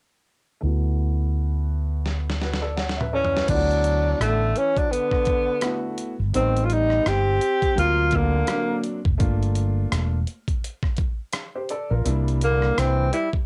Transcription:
0.61 fretless electric bass D2, upright piano A3 B3 E4 F#4
2.06 snare
2.30 snare
2.41 upright piano F#4 B4, snare
2.53 snare
2.61 upright piano A4 D5
2.76 upright piano C#5 F#5, snare
2.89 snare
2.97 upright piano B4 E5, mid tom
3.13 trombone E3, tenor saxophone C#4, upright piano A4 D5
3.24 floor tom
3.32 upright piano F#4 B4
3.37 snare
3.46 fretless electric bass D2, upright piano A3 B3 E4 F4, tenor saxophone D4, kick, closed hi-hat, crash
3.52 trombone F#3, upright piano F#4
3.71 closed hi-hat
3.84 closed hi-hat
4.20 fretless electric bass A1, trombone D3, tenor saxophone A3, cross-stick, closed hi-hat
4.56 trombone E3, tenor saxophone C#4, closed hi-hat
4.76 trombone F#3, tenor saxophone D4, kick, closed hi-hat
4.91 trombone D3, tenor saxophone B3, closed hi-hat
5.11 kick, cross-stick
5.25 kick, closed hi-hat
5.61 upright piano A3 B3 E4 F#4, cross-stick, closed hi-hat
5.98 closed hi-hat
6.19 fretless electric bass G1
6.33 fretless electric bass A1, trombone D#3, upright piano G3 B3 C4 D#4, tenor saxophone C4, closed hi-hat
6.57 closed hi-hat
6.63 trombone A3, tenor saxophone F4
6.70 trombone G3, tenor saxophone D#4, closed hi-hat
6.90 cross-stick
7.05 fretless electric bass G1, trombone C4, tenor saxophone G4, cross-stick, closed hi-hat
7.41 closed hi-hat
7.62 kick, closed hi-hat
7.76 fretless electric bass D2, upright piano F#3 A#3 C4 F4, trombone A#3, tenor saxophone F4, closed hi-hat
8.11 trombone D3, kick, closed hi-hat
8.16 tenor saxophone A#3
8.47 upright piano F#3 A#3 C4 D4, cross-stick, closed hi-hat
8.84 closed hi-hat
9.05 fretless electric bass F1, kick
9.18 fretless electric bass G1, upright piano A3 A#3 D4 F4, kick, closed hi-hat
9.43 closed hi-hat
9.55 closed hi-hat
9.92 fretless electric bass E1, cross-stick, closed hi-hat
10.27 closed hi-hat
10.48 kick, closed hi-hat
10.64 closed hi-hat
10.83 kick, cross-stick
10.97 kick, closed hi-hat
11.33 cross-stick, closed hi-hat
11.55 upright piano G4 C5
11.69 upright piano A4 D5, closed hi-hat
11.90 fretless electric bass A#1, upright piano F4 A#4
12.04 fretless electric bass C2, upright piano G3 A#3 D4 E4, closed hi-hat
12.28 closed hi-hat
12.41 trombone D3, tenor saxophone A#3, closed hi-hat
12.62 cross-stick
12.78 fretless electric bass C2, trombone E3, tenor saxophone C4, cross-stick, closed hi-hat
13.12 trombone G3, tenor saxophone E4, closed hi-hat
13.33 kick

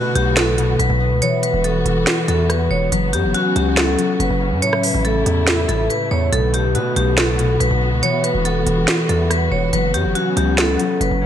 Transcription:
Already playing: 808-style bass B2, harp B2 A3 B3 C#4 E4, string section D3 A3 B3 F#4, vibraphone F#4
0.15 808-style bass B1, vibraphone G4, closed hi-hat
0.37 harp F#4, vibraphone A4, snare, closed hi-hat
0.58 harp B2, closed hi-hat
0.79 808-style bass B1, vibraphone B4, closed hi-hat
0.90 808-style bass B1
1.00 harp B3
1.11 808-style bass C#2
1.22 string section E3 G3 B3 F#4, harp E3, vibraphone C#5, closed hi-hat
1.43 vibraphone B4, closed hi-hat
1.54 808-style bass E1
1.64 harp B3, vibraphone A4, closed hi-hat
1.86 808-style bass E1, closed hi-hat
2.07 harp F#4, snare, closed hi-hat
2.28 808-style bass E2, harp E3, vibraphone A4, closed hi-hat
2.50 vibraphone B4, cross-stick, closed hi-hat
2.71 808-style bass E1, harp B3, vibraphone C#5
2.92 808-style bass F#1, string section C#3 F#3 F#4, harp F#3, vibraphone B4, closed hi-hat
3.13 808-style bass F#2, vibraphone G4, closed hi-hat
3.24 808-style bass F#1
3.34 harp C#4, vibraphone F#4, closed hi-hat
3.56 808-style bass C#2, vibraphone G4, closed hi-hat
3.77 vibraphone A4, harp F#5, snare, closed hi-hat
3.98 harp F#3, closed hi-hat
4.20 808-style bass F#1, vibraphone B4, closed hi-hat
4.30 808-style bass F#1
4.41 harp C#4
4.52 808-style bass F#2
4.62 harp A2, string section G3 A3 E4, vibraphone C#5, closed hi-hat
4.73 cross-stick
4.83 vibraphone B4, open hi-hat
4.94 808-style bass A1
5.05 harp A3, vibraphone A4, closed hi-hat
5.26 808-style bass E2, closed hi-hat
5.47 harp E4, snare, closed hi-hat
5.68 808-style bass A1, harp A2, vibraphone A4, closed hi-hat
5.90 vibraphone B4, closed hi-hat
6.11 808-style bass E2, harp A3, vibraphone C#5
6.32 808-style bass B1, harp B2, string section D3 B3 F#4, vibraphone A4, closed hi-hat
6.54 vibraphone G4, closed hi-hat
6.75 808-style bass B2, harp B3, vibraphone F#4, closed hi-hat
6.96 808-style bass B1, vibraphone G4, closed hi-hat
7.18 harp F#4, vibraphone A4, snare, closed hi-hat
7.39 harp B2, closed hi-hat
7.60 808-style bass B1, vibraphone B4, closed hi-hat
7.71 808-style bass B1
7.81 harp B3
7.92 808-style bass C#2
8.03 string section E3 G3, harp E3, vibraphone C#5, closed hi-hat
8.24 vibraphone B4, closed hi-hat
8.35 808-style bass E1
8.45 harp B3, vibraphone A4, closed hi-hat
8.67 808-style bass E1, closed hi-hat
8.88 harp F#4, snare, closed hi-hat
9.09 808-style bass E2, harp E3, vibraphone A4, closed hi-hat
9.30 vibraphone B4, cross-stick, closed hi-hat
9.52 808-style bass E1, harp B3, vibraphone C#5
9.73 808-style bass F#1, string section C#3 F#3 B3, harp F#3, vibraphone B4, closed hi-hat
9.94 808-style bass F#2, vibraphone G4, closed hi-hat
10.05 808-style bass F#1
10.15 harp C#4, vibraphone F#4, closed hi-hat
10.37 808-style bass C#2, vibraphone G4, closed hi-hat
10.58 vibraphone A4, harp F#5, snare, closed hi-hat
10.79 harp F#3, closed hi-hat
11.01 808-style bass F#1, vibraphone B4, closed hi-hat
11.11 808-style bass F#1
11.22 harp C#4

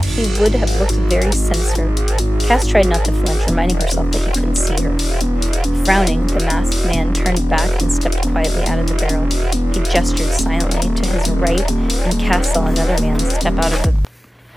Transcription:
0.03 wobble bass G#1, closed hi-hat, crash
0.24 closed hi-hat
0.35 closed hi-hat
0.46 closed hi-hat
0.67 open hi-hat
0.89 closed hi-hat
1.11 closed hi-hat
1.22 closed hi-hat
1.32 closed hi-hat
1.54 open hi-hat
1.75 closed hi-hat
1.97 closed hi-hat
2.08 closed hi-hat
2.18 closed hi-hat
2.40 open hi-hat
2.62 closed hi-hat
2.83 closed hi-hat
2.94 closed hi-hat
3.05 closed hi-hat
3.26 open hi-hat
3.48 wobble bass E1, closed hi-hat
3.70 closed hi-hat
3.81 closed hi-hat
3.91 closed hi-hat
4.13 open hi-hat
4.34 closed hi-hat
4.56 closed hi-hat
4.67 closed hi-hat
4.78 closed hi-hat
4.99 open hi-hat
5.21 closed hi-hat
5.42 closed hi-hat
5.53 closed hi-hat
5.64 closed hi-hat
5.85 open hi-hat
6.07 closed hi-hat
6.29 closed hi-hat
6.40 closed hi-hat
6.50 closed hi-hat
6.72 open hi-hat
6.93 wobble bass E1, closed hi-hat
7.15 closed hi-hat
7.26 closed hi-hat
7.36 closed hi-hat
7.58 open hi-hat
7.80 closed hi-hat
8.01 closed hi-hat
8.12 closed hi-hat
8.23 closed hi-hat
8.44 open hi-hat
8.66 closed hi-hat
8.88 closed hi-hat
8.99 closed hi-hat
9.09 closed hi-hat
9.31 open hi-hat
9.52 closed hi-hat
9.74 closed hi-hat
9.85 closed hi-hat
9.95 closed hi-hat
10.17 open hi-hat
10.39 wobble bass D#1, closed hi-hat
10.60 closed hi-hat
10.71 closed hi-hat
10.82 closed hi-hat
11.04 open hi-hat
11.25 closed hi-hat
11.47 closed hi-hat
11.58 closed hi-hat
11.68 closed hi-hat
11.90 open hi-hat
12.11 closed hi-hat
12.33 closed hi-hat
12.44 closed hi-hat
12.54 closed hi-hat
12.76 open hi-hat
12.98 closed hi-hat
13.19 closed hi-hat
13.30 closed hi-hat
13.41 closed hi-hat
13.62 open hi-hat
13.84 kick, closed hi-hat

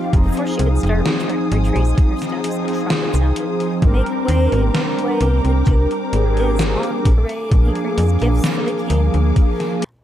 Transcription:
Already playing: analog polysynth F3 C4 D#4 F4, string section F5 D6
0.12 fm bass F1, analog polysynth F3 C4 D#4 G#4, string section C5 G#5 D#6, kick, closed hi-hat
0.37 closed hi-hat
0.59 fm bass C2, closed hi-hat
0.83 fm bass F1, closed hi-hat
1.06 snare, closed hi-hat
1.30 closed hi-hat
1.52 fm bass G#1, closed hi-hat
1.76 fm bass A#1, closed hi-hat
1.98 kick, closed hi-hat
2.22 snare, closed hi-hat
2.42 analog polysynth F3 C4 D#4 G#4, closed hi-hat
2.68 closed hi-hat
2.90 snare, closed hi-hat
3.14 fm bass C2, closed hi-hat
3.36 closed hi-hat
3.60 closed hi-hat
3.81 fm bass G#1, analog polysynth G3 C4 D4 A#4, string section G5 A#5 D6, kick, closed hi-hat
4.06 closed hi-hat
4.28 fm bass D#2, closed hi-hat
4.52 fm bass G#1, closed hi-hat
4.75 snare, closed hi-hat
4.99 closed hi-hat
5.21 fm bass C2, closed hi-hat
5.45 fm bass C2, closed hi-hat
5.67 fm bass C2, kick, closed hi-hat
5.91 closed hi-hat
6.12 fm bass G#1, analog polysynth C4 D4 G4 G#4, closed hi-hat
6.37 closed hi-hat
6.59 snare, closed hi-hat
6.83 closed hi-hat
7.05 fm bass A#1, string section A#4 F5 G#5, kick, closed hi-hat
7.29 closed hi-hat
7.50 fm bass A#1, analog polysynth F3 A#3 D4 G#4, kick, closed hi-hat
7.75 closed hi-hat
7.98 fm bass F2, closed hi-hat
8.22 fm bass A#1, closed hi-hat
8.44 snare, closed hi-hat
8.68 closed hi-hat
8.90 fm bass D2, closed hi-hat
9.14 fm bass D2, closed hi-hat
9.36 kick, closed hi-hat
9.60 snare, closed hi-hat

